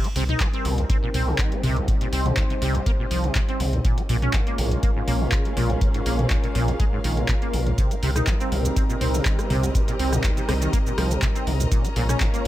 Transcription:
Already playing: G3 C4 D#4 A#4
0.04 C4, closed hi-hat
0.16 C2 C3, open hi-hat
0.29 D#4, closed hi-hat, mid tom
0.35 G4
0.40 D#3, kick, clap, closed hi-hat
0.53 C4, closed hi-hat
0.65 C2 A#2, open hi-hat
0.78 C2, closed hi-hat
0.90 C4, kick, closed hi-hat
1.03 A#2
1.11 C2 C4 D#5, open hi-hat, mid tom
1.27 C3
1.38 D#3, kick, clap, closed hi-hat
1.52 C4, closed hi-hat
1.63 C2 C3, open hi-hat, mid tom
1.76 C2, closed hi-hat
1.88 C#3 C5, kick, closed hi-hat
2.01 A#2, closed hi-hat
2.12 C2 C4, open hi-hat
2.26 C3, closed hi-hat, mid tom
2.37 C2, kick, clap, closed hi-hat
2.50 C3, closed hi-hat
2.62 C2 C3, open hi-hat
2.75 C2, closed hi-hat
2.86 A#3, kick, closed hi-hat
2.99 A#2
3.11 C2 F3, open hi-hat
3.24 C3, closed hi-hat
3.35 C3, kick, clap, closed hi-hat
3.49 C4, closed hi-hat
3.60 C2 C3, open hi-hat
3.73 C2, closed hi-hat, mid tom
3.85 A#2 G#3 C#4 F4 A#4, kick, closed hi-hat
3.98 A#3, closed hi-hat
4.09 A#1 A#2 G#4, open hi-hat
4.22 C#4, closed hi-hat, mid tom
4.33 C#3, kick, clap, closed hi-hat
4.47 A#3, closed hi-hat
4.58 A#1 G#2, open hi-hat
4.71 A#1 F5, closed hi-hat
4.83 A#3, kick, closed hi-hat
4.96 G#2
5.08 A#1 A#3, open hi-hat, mid tom
5.21 A#2
5.32 C#3, kick, clap, closed hi-hat
5.45 A#3, closed hi-hat
5.57 A#1 A#2, open hi-hat, mid tom
5.70 A#1, closed hi-hat
5.81 C3, kick, closed hi-hat
5.94 G#2, closed hi-hat
6.06 A#1 A#3, open hi-hat
6.19 A#2, closed hi-hat, mid tom
6.30 A#1, kick, clap, closed hi-hat
6.44 A#2, closed hi-hat
6.55 A#1 A#2, open hi-hat
6.68 A#1, closed hi-hat
6.80 G#3, kick, closed hi-hat
6.93 G#2
7.04 A#1 D#3, open hi-hat
7.17 A#2, closed hi-hat
7.28 A#2, kick, clap, closed hi-hat
7.42 A#3, closed hi-hat
7.53 A#1 A#2, open hi-hat
7.67 A#1, closed hi-hat, mid tom
7.78 C3 G3 C4 D#4, kick, closed hi-hat, shaker
7.91 C4, closed hi-hat, shaker
8.03 C2 C3, open hi-hat
8.09 G4
8.16 D#4, cross-stick, closed hi-hat, mid tom, shaker
8.27 D#3, kick, clap, closed hi-hat, shaker
8.40 C4, closed hi-hat, shaker
8.52 C2 A#2 A#5, open hi-hat
8.65 C2, closed hi-hat, shaker
8.76 C4 D#5, kick, closed hi-hat, shaker
8.89 A#2, shaker
9.01 C2 C4, open hi-hat, mid tom
9.14 C3, shaker
9.25 D#3, kick, clap, closed hi-hat, shaker
9.39 C4, cross-stick, closed hi-hat, shaker
9.50 C2 C3, open hi-hat, mid tom
9.63 C2, closed hi-hat, shaker
9.75 C#3, kick, closed hi-hat, shaker
9.88 A#2, closed hi-hat, shaker
9.99 C2 C4, open hi-hat
10.13 C3, cross-stick, closed hi-hat, mid tom, shaker
10.24 C2, kick, clap, closed hi-hat, shaker
10.37 C3, closed hi-hat, shaker
10.49 C2 C3, cross-stick, open hi-hat
10.62 D#3, closed hi-hat, shaker
10.73 A#3, kick, closed hi-hat, shaker
10.86 A#2, shaker
10.98 C2 F3, cross-stick, open hi-hat
11.11 C3, closed hi-hat, shaker
11.22 C3, kick, clap, closed hi-hat, shaker
11.35 C4, closed hi-hat, shaker
11.47 C2 C3, open hi-hat
11.60 C2, closed hi-hat, mid tom, shaker
11.71 A#2 G#3 C#4 F4, kick, closed hi-hat, shaker
11.85 A#3, closed hi-hat, shaker
11.93 A#1 A#2 G#4, open hi-hat
12.09 C#4, cross-stick, closed hi-hat, mid tom, shaker
12.20 C#3, kick, clap, closed hi-hat, shaker
12.34 A#3, closed hi-hat, shaker

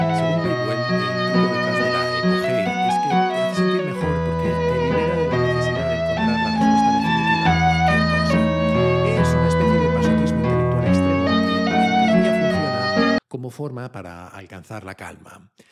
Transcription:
Already playing: G#2
0.00 E3 E5
0.09 F#5
0.19 E5
0.43 B2 D#5
0.88 F#3
1.34 F#3 B3
1.80 B3
2.23 F#3
2.44 E5
2.66 B3 F#5
2.89 G#5
3.11 F#3 B3 F#5
3.33 E5
3.55 F#3 D#5
3.79 C#5
4.00 E2 B4
4.44 G#3
4.91 G#3 B3
5.31 B2 D#5
5.75 E2 E5
6.17 A3 A5
6.58 A3 C#4 G#5
7.03 E3 A5
7.45 E2 F#5
7.88 A3 D#5
8.30 A3 D#4 C#5
8.74 B2
9.17 E2 B4
9.61 A3
10.04 A3 D#4
10.44 B2
10.84 F#2 C#5
11.26 A3 D#5
11.67 A3 D#4 F#5
12.08 E5
12.12 F#3
12.51 G2 D#5
12.96 A#3 C#4

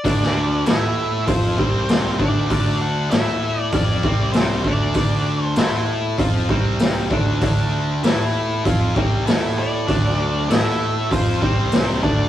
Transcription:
Already playing: D5
0.04 D2 D3 A3 D4, kick, open hi-hat
0.22 snare
0.66 A2 A3 E4 A4 E5, snare, open hi-hat
1.25 F2 F3 C4 F4 C5, kick, open hi-hat
1.57 C2 C3 G3 C4, kick
1.89 snare, open hi-hat
2.18 D2 D3 A3 D4 D5, kick
2.47 D2 D3 A3 D4, kick, open hi-hat
2.82 F#5
3.11 A2 A3 E4 A4 E5, snare, open hi-hat
3.60 D5
3.72 F2 F3 C4 F4 D5, kick, open hi-hat
4.03 C2 C3 G3 C4, kick
4.33 C5, snare, open hi-hat
4.64 D2 D3 A3 D4 D5, kick
4.94 D2 D3 A3 D4, kick, open hi-hat
5.46 C5
5.56 A2 A3 E4 A4, snare, open hi-hat
6.18 F2 F3 C4 F4, kick, open hi-hat
6.49 C2 C3 G3 C4, kick
6.79 snare, open hi-hat
7.10 D2 D3 A3 D4, kick
7.41 D2 D3 A3 D4, kick, open hi-hat
8.03 A2 A3 E4 A4, snare, open hi-hat
8.65 F2 F3 C4 F4, kick, open hi-hat
8.95 C2 C3 G3 C4, kick
9.25 A2 A3 E4 A4, snare, open hi-hat
9.59 D5
9.87 D2 D3 F#3 A3 D4 F#4, kick, open hi-hat
10.48 A2 E3 A3 E4 A4 E5, snare, open hi-hat
11.11 F2 F3 C4 F4 C5, kick, open hi-hat
11.42 C2 C3 G3 C4 G4 C5, kick
11.72 snare, open hi-hat
12.02 D2 D3 A3 D4 F#4 A4 D5, kick

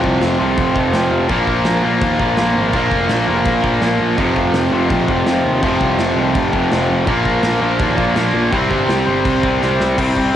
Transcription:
Already playing: F2 C3 F3
0.04 C2, kick
0.21 F1, snare, crash
0.39 C2 F2 C3 F3
0.57 F1, kick, crash
0.75 C3 F3, kick
0.79 F2
0.93 F1 F2 C3, snare, crash
0.97 F3
1.11 F1
1.28 A#1 A#2 F3 A#3, kick, crash
1.47 kick
1.65 A#1, snare, crash
1.83 A#1 A#2 F3 A#3
2.01 D#2, kick, crash
2.19 A#1 A#2 F3 A#3, kick
2.36 A#1 A#2 F3 A#3, snare, crash
2.56 G#1
2.72 A#1 A#2 F3 A#3, kick, crash
2.91 F1, kick
3.09 A#1, snare, crash
3.27 F1 A#2 F3 A#3
3.45 A#1, kick, crash
3.62 A#2 F3 A#3, kick
3.81 A#1 A#2 F3 A#3, snare, crash
4.00 A#1
4.17 F1 F2 C3 F3, kick, crash
4.36 kick
4.54 F1, snare, crash
4.71 F1 C3 F3
4.76 F2
4.90 A#1, kick, crash
5.08 F1 F2 C3 F3, kick
5.25 F1 F2 C3 F3, snare, crash
5.44 D#2
5.61 F1 F2 C3 F3, kick, crash
5.81 C2, kick
5.99 F1, snare, crash
6.16 C2 F2 C3 F3
6.35 F1, kick, crash
6.52 F2 C3 F3, kick
6.70 F1 F2 C3 F3, snare, crash
6.90 F1
7.06 A#1 A#2 F3 A#3, kick, crash
7.25 kick
7.43 A#1, snare, crash
7.61 A#1 A#2 F3 A#3
7.79 D#2, kick, crash
7.97 A#1 A#2 F3 A#3, kick
8.15 A#1 A#2 F3 A#3, snare, crash
8.34 A#1
8.51 C2 C3 G3, kick, crash
8.55 C4
8.71 G1, kick
8.89 C2, snare, crash
9.06 G1 C3 G3 C4
9.25 C2, kick, crash
9.43 C3 G3 C4, kick
9.61 C2 C3 G3 C4, snare
9.80 C2, snare
9.97 C2 C3 G3 C4, kick, crash
10.16 C2, kick, crash

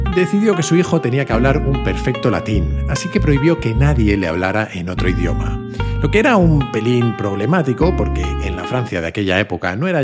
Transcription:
Already playing: D#3 A#3 C#4 F4 G5
0.06 G4
0.13 G#4
0.53 G4
1.13 F4
1.31 A#1 A#2 G#3 A#3 C#4 F4
1.35 G#4
1.74 G#4
2.15 C#5
2.54 C#2
2.96 C5
3.18 A#1
3.36 A#4
3.59 muted fingered electric bass stroke
3.76 C#2
4.96 G#1 A#2 G#3 A#3 B3 G4
5.00 G5
5.05 C4
5.79 G1 A#4
6.43 A#1
6.61 G#4
7.01 G4
7.79 C#2 G#3 C4 C#4 D#4 F4
7.84 F4
8.24 G#4
8.64 G#4

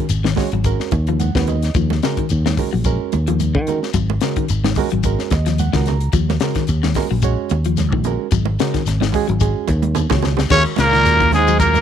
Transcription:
Already playing: D#3
0.09 G#1, closed hi-hat, high conga, shekere
0.24 D#3, snare, high conga
0.36 G#3 C#4 F#4 C#5, kick, snare, open hi-hat, high conga, low conga, shekere
0.52 G#1 F#3, closed hi-hat
0.64 G#3 C#4 F#4 A#4, kick, closed hi-hat, high conga, shekere
0.80 snare
0.91 D#2, kick, closed hi-hat, high conga, shekere
1.07 F3, closed hi-hat, low conga
1.20 F#5, closed hi-hat, high conga, shekere
1.35 D#2 D#3 G#3 C#4 F#4 B4, kick, snare
1.47 D#5, closed hi-hat, low conga, shekere
1.62 snare, closed hi-hat
1.74 D#2 F3, kick, closed hi-hat, shekere
1.90 F#4 A#4, snare, high conga
2.03 C#3 G#3 C#4 F#4 A#4, snare, closed hi-hat, shekere
2.17 D#3, kick, closed hi-hat
2.29 D#2, closed hi-hat, high conga, shekere
2.46 D#3, snare, high conga
2.57 G#3 C#4 F#4 A#4, kick, open hi-hat, high conga, low conga, shekere
2.73 A#1 F#3
2.84 G#3 C#4 F#4 A#4, kick, closed hi-hat, shekere
3.12 D#2, closed hi-hat, high conga, shekere
3.27 F3, closed hi-hat, low conga
3.40 closed hi-hat, high conga, shekere
3.55 D#3, kick
3.67 G#3 C#4 F#4 A#4, closed hi-hat, low conga, shekere
3.83 snare
3.93 G#1 F#3, kick, closed hi-hat, high conga, shekere
4.10 high conga
4.21 C#3 G#3 C#4 F#4 A#4, snare, closed hi-hat, shekere
4.36 D#3, muted fingered electric bass stroke, kick, closed hi-hat
4.48 G#1, closed hi-hat, high conga, shekere
4.64 D#3, snare, high conga
4.75 G#3 C#4 F#4 A#4, kick, open hi-hat, low conga, shekere
4.90 G#1 F#3, closed hi-hat
5.03 G#3 C#4 F#4 A#4, kick, closed hi-hat, high conga, shekere
5.19 snare
5.30 D#2 D#5, kick, snare, closed hi-hat, high conga, shekere
5.46 F3, snare, closed hi-hat
5.58 F#5, closed hi-hat, high conga, shekere
5.73 C#2 D#3 G#3 C#4 F#4 A#4 F#5, kick, snare
5.86 A#5, snare, closed hi-hat, low conga, shekere
6.00 closed hi-hat
6.12 D#2 F3, kick, closed hi-hat, shekere
6.29 F#4 A#4, snare, high conga
6.40 C#3 G#3 C#4 F#4 A#4, snare, closed hi-hat, shekere
6.55 D#3, kick, snare, closed hi-hat
6.67 D#2, closed hi-hat, shekere
6.83 D#3, snare, high conga
6.94 G#3 C#4 F#4 A#4, kick, snare, open hi-hat, low conga, shekere
7.11 A#1 F#3
7.22 G#3 C#4 F#4 C#5, kick, closed hi-hat, high conga, shekere
7.49 D#2, closed hi-hat, high conga, shekere
7.64 F3, closed hi-hat
7.77 snare, closed hi-hat, high conga, shekere
7.92 A#1 D#3, kick, high conga
8.04 G#3 C#4 F#4 A#4, closed hi-hat, low conga, shekere
8.31 G#1 F#3, kick, closed hi-hat, high conga, shekere
8.45 high conga
8.59 C#3 G#3 C#4 F#4 A#4, snare, closed hi-hat, shekere
8.74 D#3, muted fingered electric bass stroke, kick, snare, closed hi-hat
8.86 G#1, snare, closed hi-hat, high conga, shekere
9.00 D#3, snare, high conga
9.12 G#3 C#4 F#4 G#4, kick, open hi-hat, low conga, shekere
9.28 G#1 F#3, closed hi-hat
9.40 G#3 C#4 F#4 G#4, kick, closed hi-hat, shekere
9.68 D#2, kick, closed hi-hat, high conga, shekere
9.82 closed hi-hat, high conga
9.95 closed hi-hat, low conga, shekere
10.10 C#2 D#3 G#3 C#4 F#4 C#5, kick, snare, low conga
10.22 snare, low conga, shekere
10.37 snare, low conga
10.50 D#2 C#3 D#3 G#3 C#4 F#4 A#4 C#5, kick, crash, shekere
10.66 closed hi-hat
10.76 C#2 A#2 C#3 A#3 A#4, snare, closed hi-hat, high conga
10.92 D#3, snare, closed hi-hat, shekere
11.05 D#2 G#3 C#4 F#4 A#4, closed hi-hat, shekere
11.20 D#3, kick, closed hi-hat
11.32 G#2 G#3 G#4, snare, closed hi-hat, high conga, low conga, shekere
11.47 F#3, closed hi-hat, shekere
11.59 A#2 G#3 A#3 C#4 F#4 A#4, kick, closed hi-hat, high conga, shekere
11.74 closed hi-hat, high conga, shekere

